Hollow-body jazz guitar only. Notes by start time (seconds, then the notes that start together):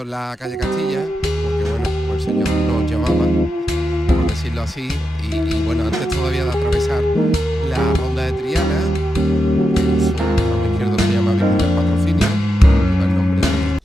0.62 G3 C4 D#4
2.46 G3 C4 D#4
4.09 F3 G#3 C4
7.76 D#3 G3 C#4 F4
8.57 D#3 G3 C#4 F4
10.19 G#3 C4 F4 A#4
11.40 F3 A#3 C4
12.64 E3 A#3 D#4